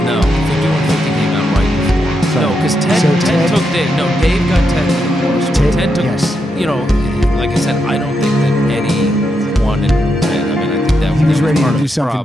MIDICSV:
0, 0, Header, 1, 5, 480
1, 0, Start_track
1, 0, Key_signature, -5, "minor"
1, 0, Tempo, 666667
1, 162, Time_signature, 4, 2, 24, 8
1, 8526, End_track
2, 0, Start_track
2, 0, Title_t, "Ambient pad"
2, 0, Program_c, 0, 92
2, 0, Note_on_c, 0, 53, 81
2, 0, Note_on_c, 0, 58, 71
2, 0, Note_on_c, 0, 68, 75
2, 0, Note_on_c, 0, 73, 89
2, 130, Note_off_c, 0, 53, 0
2, 130, Note_off_c, 0, 58, 0
2, 132, Note_off_c, 0, 68, 0
2, 156, Note_on_c, 0, 51, 79
2, 160, Note_on_c, 0, 56, 77
2, 160, Note_on_c, 0, 66, 78
2, 2051, Note_off_c, 0, 73, 0
2, 2060, Note_off_c, 0, 51, 0
2, 2062, Note_off_c, 0, 56, 0
2, 2062, Note_off_c, 0, 66, 0
2, 2081, Note_on_c, 0, 65, 72
2, 2082, Note_on_c, 0, 72, 88
2, 2083, Note_on_c, 0, 49, 83
2, 2084, Note_on_c, 0, 58, 76
2, 3982, Note_off_c, 0, 65, 0
2, 3983, Note_off_c, 0, 49, 0
2, 3983, Note_off_c, 0, 72, 0
2, 3984, Note_off_c, 0, 58, 0
2, 3998, Note_on_c, 0, 65, 74
2, 4000, Note_on_c, 0, 56, 75
2, 4000, Note_on_c, 0, 70, 91
2, 4002, Note_on_c, 0, 49, 80
2, 5901, Note_off_c, 0, 65, 0
2, 5925, Note_on_c, 0, 63, 71
2, 7812, Note_off_c, 0, 70, 0
2, 7813, Note_off_c, 0, 49, 0
2, 7824, Note_off_c, 0, 63, 0
2, 7842, Note_on_c, 0, 51, 83
2, 7842, Note_on_c, 0, 73, 89
2, 7843, Note_on_c, 0, 66, 75
2, 8526, Note_off_c, 0, 51, 0
2, 8526, Note_off_c, 0, 56, 0
2, 8526, Note_off_c, 0, 66, 0
2, 8526, Note_off_c, 0, 73, 0
2, 8526, End_track
3, 0, Start_track
3, 0, Title_t, "Clean electric guitar"
3, 0, Program_c, 1, 27
3, 0, Note_on_c, 1, 56, 62
3, 0, Note_on_c, 1, 61, 66
3, 0, Note_on_c, 1, 65, 68
3, 162, Note_on_c, 1, 51, 90
3, 210, Note_off_c, 1, 65, 0
3, 399, Note_off_c, 1, 61, 0
3, 402, Note_on_c, 1, 61, 59
3, 638, Note_off_c, 1, 56, 0
3, 641, Note_on_c, 1, 56, 64
3, 880, Note_off_c, 1, 61, 0
3, 883, Note_on_c, 1, 61, 60
3, 1112, Note_off_c, 1, 56, 0
3, 1121, Note_on_c, 1, 56, 62
3, 1359, Note_on_c, 1, 66, 69
3, 1598, Note_off_c, 1, 61, 0
3, 1601, Note_on_c, 1, 61, 61
3, 1832, Note_off_c, 1, 66, 0
3, 1840, Note_on_c, 1, 66, 64
3, 2079, Note_off_c, 1, 51, 0
3, 2082, Note_on_c, 1, 53, 91
3, 2129, Note_off_c, 1, 66, 0
3, 2130, Note_off_c, 1, 56, 0
3, 2321, Note_on_c, 1, 60, 59
3, 2343, Note_off_c, 1, 61, 0
3, 2559, Note_off_c, 1, 53, 0
3, 2562, Note_on_c, 1, 53, 61
3, 2795, Note_off_c, 1, 60, 0
3, 2804, Note_on_c, 1, 60, 61
3, 3040, Note_off_c, 1, 53, 0
3, 3043, Note_on_c, 1, 53, 62
3, 3284, Note_on_c, 1, 61, 67
3, 3514, Note_off_c, 1, 60, 0
3, 3523, Note_on_c, 1, 60, 62
3, 3760, Note_off_c, 1, 61, 0
3, 3763, Note_on_c, 1, 61, 64
3, 3998, Note_off_c, 1, 60, 0
3, 4001, Note_on_c, 1, 56, 89
3, 4240, Note_off_c, 1, 61, 0
3, 4243, Note_on_c, 1, 61, 61
3, 4478, Note_off_c, 1, 56, 0
3, 4481, Note_on_c, 1, 56, 59
3, 4718, Note_off_c, 1, 61, 0
3, 4720, Note_on_c, 1, 61, 61
3, 4958, Note_off_c, 1, 56, 0
3, 4961, Note_on_c, 1, 56, 62
3, 5201, Note_on_c, 1, 65, 70
3, 5439, Note_off_c, 1, 61, 0
3, 5441, Note_on_c, 1, 61, 63
3, 5563, Note_off_c, 1, 53, 0
3, 5672, Note_off_c, 1, 65, 0
3, 5681, Note_on_c, 1, 65, 68
3, 5921, Note_off_c, 1, 56, 0
3, 5924, Note_on_c, 1, 56, 86
3, 6161, Note_off_c, 1, 61, 0
3, 6163, Note_on_c, 1, 61, 64
3, 6400, Note_off_c, 1, 56, 0
3, 6403, Note_on_c, 1, 56, 64
3, 6639, Note_off_c, 1, 61, 0
3, 6642, Note_on_c, 1, 61, 63
3, 6879, Note_off_c, 1, 56, 0
3, 6882, Note_on_c, 1, 56, 63
3, 7115, Note_off_c, 1, 65, 0
3, 7123, Note_on_c, 1, 65, 71
3, 7362, Note_off_c, 1, 61, 0
3, 7365, Note_on_c, 1, 61, 67
3, 7597, Note_off_c, 1, 65, 0
3, 7606, Note_on_c, 1, 65, 68
3, 7842, Note_on_c, 1, 51, 91
3, 7892, Note_off_c, 1, 65, 0
3, 8081, Note_off_c, 1, 61, 0
3, 8084, Note_on_c, 1, 61, 66
3, 8320, Note_off_c, 1, 56, 0
3, 8323, Note_on_c, 1, 56, 64
3, 8526, Note_off_c, 1, 51, 0
3, 8526, Note_off_c, 1, 56, 0
3, 8526, Note_off_c, 1, 61, 0
3, 8526, End_track
4, 0, Start_track
4, 0, Title_t, "Overdriven electric guitar"
4, 0, Program_c, 2, 29
4, 0, Note_on_c, 2, 53, 62
4, 0, Note_on_c, 2, 56, 70
4, 0, Note_on_c, 2, 61, 66
4, 0, Note_on_c, 2, 65, 69
4, 148, Note_off_c, 2, 53, 0
4, 153, Note_on_c, 2, 44, 91
4, 163, Note_on_c, 2, 51, 92
4, 167, Note_off_c, 2, 56, 0
4, 170, Note_on_c, 2, 54, 87
4, 172, Note_off_c, 2, 61, 0
4, 175, Note_on_c, 2, 61, 103
4, 180, Note_off_c, 2, 65, 0
4, 183, Note_on_c, 2, 66, 94
4, 624, Note_off_c, 2, 51, 0
4, 632, Note_on_c, 2, 51, 73
4, 638, Note_off_c, 2, 44, 0
4, 638, Note_off_c, 2, 54, 0
4, 646, Note_on_c, 2, 54, 72
4, 652, Note_off_c, 2, 66, 0
4, 654, Note_off_c, 2, 61, 0
4, 660, Note_on_c, 2, 61, 71
4, 670, Note_on_c, 2, 66, 72
4, 1090, Note_off_c, 2, 51, 0
4, 1099, Note_on_c, 2, 51, 68
4, 1124, Note_off_c, 2, 54, 0
4, 1131, Note_on_c, 2, 54, 71
4, 1136, Note_off_c, 2, 66, 0
4, 1154, Note_off_c, 2, 61, 0
4, 1157, Note_on_c, 2, 61, 70
4, 1184, Note_on_c, 2, 66, 77
4, 2071, Note_off_c, 2, 51, 0
4, 2073, Note_on_c, 2, 46, 94
4, 2082, Note_on_c, 2, 53, 84
4, 2083, Note_off_c, 2, 54, 0
4, 2086, Note_on_c, 2, 58, 86
4, 2089, Note_off_c, 2, 61, 0
4, 2092, Note_on_c, 2, 61, 89
4, 2096, Note_off_c, 2, 66, 0
4, 2099, Note_on_c, 2, 65, 100
4, 2103, Note_on_c, 2, 72, 89
4, 2548, Note_off_c, 2, 58, 0
4, 2551, Note_on_c, 2, 58, 68
4, 2557, Note_off_c, 2, 46, 0
4, 2561, Note_off_c, 2, 61, 0
4, 2564, Note_on_c, 2, 61, 69
4, 2573, Note_off_c, 2, 72, 0
4, 2576, Note_off_c, 2, 65, 0
4, 2579, Note_on_c, 2, 65, 67
4, 2589, Note_on_c, 2, 72, 72
4, 3016, Note_off_c, 2, 58, 0
4, 3019, Note_on_c, 2, 58, 61
4, 3049, Note_off_c, 2, 61, 0
4, 3052, Note_on_c, 2, 61, 66
4, 3056, Note_off_c, 2, 72, 0
4, 3078, Note_off_c, 2, 65, 0
4, 3081, Note_on_c, 2, 65, 71
4, 3104, Note_on_c, 2, 72, 72
4, 4033, Note_off_c, 2, 72, 0
4, 4393, Note_off_c, 2, 53, 0
4, 4393, Note_off_c, 2, 58, 0
4, 4393, Note_off_c, 2, 61, 0
4, 4393, Note_off_c, 2, 65, 0
4, 8526, End_track
5, 0, Start_track
5, 0, Title_t, "Drums"
5, 162, Note_on_c, 9, 36, 119
5, 162, Note_on_c, 9, 51, 59
5, 234, Note_off_c, 9, 36, 0
5, 234, Note_off_c, 9, 51, 0
5, 641, Note_on_c, 9, 54, 65
5, 642, Note_on_c, 9, 38, 121
5, 643, Note_on_c, 9, 51, 64
5, 713, Note_off_c, 9, 54, 0
5, 714, Note_off_c, 9, 38, 0
5, 715, Note_off_c, 9, 51, 0
5, 1123, Note_on_c, 9, 36, 88
5, 1126, Note_on_c, 9, 51, 49
5, 1195, Note_off_c, 9, 36, 0
5, 1198, Note_off_c, 9, 51, 0
5, 1363, Note_on_c, 9, 36, 91
5, 1435, Note_off_c, 9, 36, 0
5, 1602, Note_on_c, 9, 38, 106
5, 1603, Note_on_c, 9, 51, 59
5, 1603, Note_on_c, 9, 54, 65
5, 1674, Note_off_c, 9, 38, 0
5, 1675, Note_off_c, 9, 51, 0
5, 1675, Note_off_c, 9, 54, 0
5, 2084, Note_on_c, 9, 51, 56
5, 2156, Note_off_c, 9, 51, 0
5, 2563, Note_on_c, 9, 54, 64
5, 2564, Note_on_c, 9, 38, 120
5, 2565, Note_on_c, 9, 51, 63
5, 2635, Note_off_c, 9, 54, 0
5, 2636, Note_off_c, 9, 38, 0
5, 2637, Note_off_c, 9, 51, 0
5, 3043, Note_on_c, 9, 36, 87
5, 3046, Note_on_c, 9, 51, 51
5, 3115, Note_off_c, 9, 36, 0
5, 3118, Note_off_c, 9, 51, 0
5, 3283, Note_on_c, 9, 36, 90
5, 3355, Note_off_c, 9, 36, 0
5, 3522, Note_on_c, 9, 38, 102
5, 3523, Note_on_c, 9, 51, 61
5, 3523, Note_on_c, 9, 54, 59
5, 3594, Note_off_c, 9, 38, 0
5, 3595, Note_off_c, 9, 51, 0
5, 3595, Note_off_c, 9, 54, 0
5, 4003, Note_on_c, 9, 36, 118
5, 4003, Note_on_c, 9, 51, 60
5, 4075, Note_off_c, 9, 36, 0
5, 4075, Note_off_c, 9, 51, 0
5, 4482, Note_on_c, 9, 54, 63
5, 4484, Note_on_c, 9, 38, 120
5, 4484, Note_on_c, 9, 51, 66
5, 4554, Note_off_c, 9, 54, 0
5, 4556, Note_off_c, 9, 38, 0
5, 4556, Note_off_c, 9, 51, 0
5, 4963, Note_on_c, 9, 36, 86
5, 4967, Note_on_c, 9, 51, 53
5, 5035, Note_off_c, 9, 36, 0
5, 5039, Note_off_c, 9, 51, 0
5, 5203, Note_on_c, 9, 36, 92
5, 5275, Note_off_c, 9, 36, 0
5, 5443, Note_on_c, 9, 38, 106
5, 5444, Note_on_c, 9, 51, 65
5, 5444, Note_on_c, 9, 54, 61
5, 5515, Note_off_c, 9, 38, 0
5, 5516, Note_off_c, 9, 51, 0
5, 5516, Note_off_c, 9, 54, 0
5, 5922, Note_on_c, 9, 51, 59
5, 5994, Note_off_c, 9, 51, 0
5, 6401, Note_on_c, 9, 54, 69
5, 6402, Note_on_c, 9, 38, 112
5, 6403, Note_on_c, 9, 51, 66
5, 6473, Note_off_c, 9, 54, 0
5, 6474, Note_off_c, 9, 38, 0
5, 6475, Note_off_c, 9, 51, 0
5, 6882, Note_on_c, 9, 36, 99
5, 6884, Note_on_c, 9, 51, 53
5, 6954, Note_off_c, 9, 36, 0
5, 6956, Note_off_c, 9, 51, 0
5, 7122, Note_on_c, 9, 36, 91
5, 7194, Note_off_c, 9, 36, 0
5, 7360, Note_on_c, 9, 38, 106
5, 7361, Note_on_c, 9, 51, 64
5, 7361, Note_on_c, 9, 54, 68
5, 7432, Note_off_c, 9, 38, 0
5, 7433, Note_off_c, 9, 51, 0
5, 7433, Note_off_c, 9, 54, 0
5, 7842, Note_on_c, 9, 36, 118
5, 7842, Note_on_c, 9, 51, 65
5, 7914, Note_off_c, 9, 36, 0
5, 7914, Note_off_c, 9, 51, 0
5, 8323, Note_on_c, 9, 54, 66
5, 8324, Note_on_c, 9, 38, 118
5, 8325, Note_on_c, 9, 51, 64
5, 8395, Note_off_c, 9, 54, 0
5, 8396, Note_off_c, 9, 38, 0
5, 8397, Note_off_c, 9, 51, 0
5, 8526, End_track
0, 0, End_of_file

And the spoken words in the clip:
No, 5150 came out right before. Sorry. No, because Ted, So Ted, Ted- took Dave. No, Dave got Ted in the divorce. Or Ted- Ted, took, yes. you know, like I said, I don't think that Eddie wanted Ted. I mean, I think that He was that ready to do something problem.